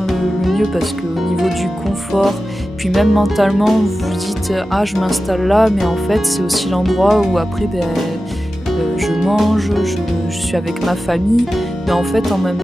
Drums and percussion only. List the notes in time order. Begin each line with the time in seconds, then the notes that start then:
0.09 kick, ride
0.44 kick
0.64 ride
0.81 snare, hi-hat pedal, ride
1.39 ride
1.51 ride
1.86 kick
2.10 ride
2.23 snare, hi-hat pedal, ride
2.60 kick
2.81 ride
2.94 kick, ride
3.30 kick
3.50 ride
3.67 snare, hi-hat pedal, ride
4.00 kick
4.24 ride
4.36 kick, ride
4.72 kick
4.95 ride
5.09 snare, hi-hat pedal, ride
5.67 ride
5.80 kick, ride
6.16 kick
6.36 ride
6.53 snare, hi-hat pedal, ride
6.86 kick
7.11 ride
7.23 ride
7.58 kick
7.82 ride
7.95 snare, hi-hat pedal, ride
8.31 kick
8.53 ride
8.66 kick, ride
9.01 kick
9.22 ride
9.38 snare, hi-hat pedal, ride
9.71 kick
9.96 ride
10.08 kick, ride
10.44 kick
10.67 ride
10.81 snare, hi-hat pedal, ride
11.39 ride
11.52 kick, ride
11.87 kick
12.07 ride
12.24 snare, hi-hat pedal, ride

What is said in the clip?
le, mieux parce qu'au niveau du confort, puis même mentalement, vous vous dites Ah, je m'installe là, mais en fait, c'est aussi l'endroit où après, ben, euh, je mange, je, suis avec ma famille, mais en fait, en même